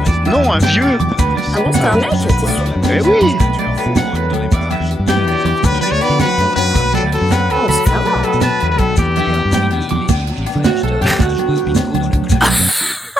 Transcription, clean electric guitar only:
0.08 0.23 D5 medium
0.27 0.41 E5 medium
0.63 0.78 G5 medium
0.81 0.96 D5 medium
1.00 1.15 D6 medium
1.19 1.34 B4 medium
1.37 1.52 D5 medium
1.56 1.71 B4 medium
1.74 1.89 F#5 medium
1.92 2.08 B4 medium
2.29 2.45 B4 medium
2.48 2.63 D5 medium
3.05 3.19 B4 medium
3.23 3.38 B5 medium
3.40 3.56 B4 medium
3.59 3.74 D5 medium
3.78 3.93 B4 medium
3.97 4.12 F#5 medium
4.16 4.31 B4 medium
4.53 4.68 D5 medium
4.72 4.87 E5 medium
5.09 5.24 G5 medium
5.28 5.42 D5 medium
5.46 5.61 D6 medium
5.64 muted clean electric guitar stroke medium
5.83 5.98 D5 medium
6.02 6.17 B4 medium
6.20 6.35 F#5 medium
6.39 6.54 B4 medium
6.75 6.90 B4 medium
6.95 7.09 D5 medium
7.31 7.46 F#5 medium
7.50 7.65 B4 medium
7.69 7.83 B5 medium
7.87 8.02 B4 medium
8.07 8.21 D5 medium
8.25 8.39 B4 medium
8.43 8.58 A5 medium
8.61 8.76 B4 medium
8.98 9.13 D5 medium
9.17 9.32 E5 medium
9.54 9.69 G5 medium
9.91 10.06 D6 medium
10.47 muted clean electric guitar stroke medium
10.65 10.83 F#4 medium
10.84 11.02 A4 medium
11.02 11.20 G4 medium
11.21 11.72 F#4 medium
12.69 12.73 F#4 medium

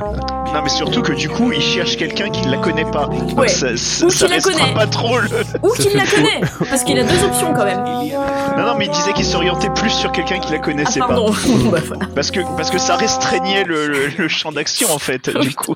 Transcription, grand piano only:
0.84 2.34 A#2 soft
0.84 2.33 D#3 soft
0.84 2.34 F#3 medium
0.84 2.34 C4 medium
0.84 2.34 F#4 medium
3.07 4.57 D#3 soft
3.07 4.60 F#3 soft
3.12 4.61 A3 soft
3.12 4.63 B3 soft
3.18 4.64 F4 medium
4.58 6.87 D#3 medium
4.58 6.89 C#4 soft
4.58 6.88 D#4 soft
4.58 6.88 A#4 soft
4.63 6.90 G#4 medium
6.86 9.16 D3 soft
6.86 9.15 F3 medium
6.86 9.15 G3 soft
6.86 9.16 B3 soft
6.91 9.17 G4 medium
9.16 11.43 D#3 medium
9.16 11.43 F#3 soft
9.16 11.44 A#3 soft
9.16 11.43 C4 soft
9.16 11.44 F#4 medium
11.43 13.65 F3 soft
11.43 13.65 A3 soft
11.43 13.65 C4 soft
11.43 13.65 D#4 soft
11.43 13.65 F#4 medium

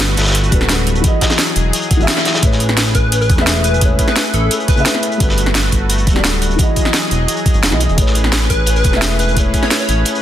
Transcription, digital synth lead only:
2.95 3.19 B4 medium
3.21 3.42 B4 medium
3.64 3.85 B4 loud
4.08 4.32 B4 loud
4.34 4.55 A4 medium
4.69 4.95 B4 loud
8.50 8.74 B4 medium
8.76 8.97 B4 loud
9.19 9.40 B4 loud
9.63 9.78 C#5 medium
9.80 10.01 C#5 loud

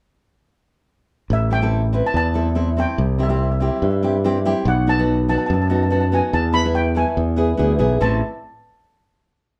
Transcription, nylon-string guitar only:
1.50 1.57 C4 medium
1.50 1.58 E4 medium
1.50 1.58 A4 medium
1.62 1.81 C4 medium
1.62 1.81 E4 medium
1.62 1.81 A4 medium
1.93 2.18 C4 medium
1.93 2.19 E4 soft
1.93 2.19 B4 medium
2.34 2.47 C4 medium
2.34 2.48 E4 medium
2.34 2.48 A4 medium
2.55 2.68 C4 medium
2.55 2.69 E4 medium
2.55 2.69 A4 medium
2.77 2.98 C4 medium
2.77 2.98 E4 medium
2.77 2.99 A4 medium
3.18 3.25 C4 medium
3.18 3.26 E4 medium
3.18 3.26 G4 medium
3.29 3.48 C4 medium
3.29 3.49 E4 medium
3.29 3.49 G4 medium
3.60 3.86 C4 medium
3.60 3.86 E4 medium
3.60 3.87 G4 medium
4.03 4.16 C4 medium
4.03 4.16 E4 medium
4.03 4.16 G4 medium
4.24 4.37 C4 medium
4.24 4.37 E4 medium
4.24 4.37 G4 medium
4.45 4.66 C4 medium
4.45 4.66 E4 medium
4.45 4.67 G4 medium
4.87 4.93 B3 medium
4.87 4.94 D#4 medium
4.87 4.94 F#4 medium
4.98 5.17 B3 medium
4.98 5.17 D#4 medium
4.98 5.17 F#4 medium
5.29 5.54 B3 medium
5.29 5.54 D#4 medium
5.29 5.55 F#4 medium
5.70 5.83 B3 medium
5.70 5.83 D#4 medium
5.70 5.84 F#4 medium
5.90 6.04 B3 medium
5.90 6.04 D#4 medium
5.90 6.04 F#4 medium
6.12 6.33 B3 medium
6.12 6.33 D#4 medium
6.12 6.34 F#4 medium
6.53 6.60 B3 medium
6.53 6.61 E4 medium
6.53 6.61 A4 medium
6.64 6.84 B3 medium
6.64 6.84 E4 medium
6.64 6.84 A4 medium
6.95 7.17 B3 medium
6.95 7.17 E4 medium
6.95 7.17 A4 medium
7.36 7.50 B3 medium
7.36 7.50 E4 medium
7.36 7.51 G#4 medium
7.57 7.71 B3 medium
7.57 7.71 E4 medium
7.57 7.72 G#4 medium
7.79 8.00 B3 medium
7.79 7.99 E4 medium
7.79 8.01 G#4 medium
8.00 8.20 C4 medium
8.00 8.20 E4 medium
8.00 8.20 A4 medium

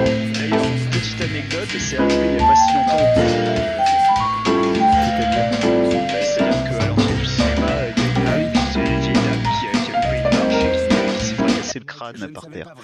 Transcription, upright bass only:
0.05 0.61 A1 medium
0.63 0.90 E1 medium
0.92 1.19 A1 medium
1.21 1.65 G#1 medium
1.68 muted upright bass stroke soft
1.80 2.36 C#2 medium
2.39 2.95 D#2 medium
2.97 3.53 A#1 medium
3.56 4.00 E2 medium
4.04 muted upright bass stroke soft
4.15 4.71 A1 medium
4.74 5.30 D2 medium
5.33 5.88 A1 medium
5.91 6.47 G1 medium
6.50 7.06 C2 medium
7.08 7.37 C2 medium
7.38 7.66 D2 medium
7.67 7.84 C2 medium
7.85 muted upright bass stroke soft
7.97 8.25 B1 medium
8.26 8.54 D#2 medium
8.55 8.84 C#2 medium
8.85 9.13 C2 medium
9.14 9.43 A#1 medium
9.43 9.60 G#1 medium
9.60 muted upright bass stroke soft
9.73 10.01 G1 medium
10.02 10.30 C2 medium
10.31 10.60 D2 medium
10.60 10.89 E2 medium
10.90 11.18 G2 medium
11.19 11.36 A2 medium
11.38 muted upright bass stroke soft
11.48 11.72 E2 medium

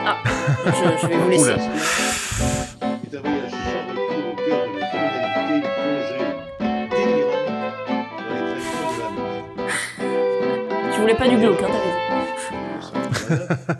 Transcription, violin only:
0.00 0.24 A4 medium
0.28 0.67 C5 medium
0.69 1.09 A4 medium
1.12 1.37 G4 medium
1.38 1.78 F#4 medium
3.25 3.37 D4 medium
3.52 3.84 F#4 medium
3.87 3.93 F#4 soft
3.94 4.07 G4 medium
4.09 4.20 B4 medium
4.35 4.74 B4 medium
4.77 4.91 D5 medium
4.93 5.17 E5 medium
5.20 5.59 E5 medium
5.62 6.42 C#5 medium
6.61 6.86 F#4 medium
6.90 7.28 F#4 medium
7.31 7.44 A4 medium
7.46 7.85 C5 medium
7.88 8.13 A4 medium
8.15 9.52 E4 medium
9.98 10.63 G4 medium
10.68 11.07 E4 medium
11.09 11.23 F4 medium
11.25 11.64 G4 medium
11.67 12.47 A4 medium

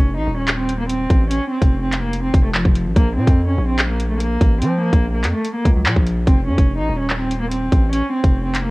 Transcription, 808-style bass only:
0.00 0.19 F1 loud
0.17 0.27 A1 loud
0.27 1.07 D#1 loud
1.10 1.40 A1 loud
1.62 2.31 F1 loud
2.34 2.64 F1 loud
2.65 2.87 F1 loud
2.86 2.96 A1 loud
2.96 3.18 A#1 loud
3.17 3.27 A#2 loud
3.27 3.57 F2 loud
3.58 4.38 A#1 loud
4.41 4.63 A1 loud
4.62 4.91 F3 loud
4.93 5.25 A#1 loud
5.24 5.34 F2 loud
5.65 5.87 C#2 loud
5.86 5.96 A#2 loud
5.96 6.26 A#1 loud
6.27 6.49 F1 loud
6.48 6.58 F2 loud
6.58 6.80 F1 loud
6.79 6.89 A1 loud
6.89 7.69 D#1 loud
7.72 8.02 A1 loud
8.24 8.70 F1 loud

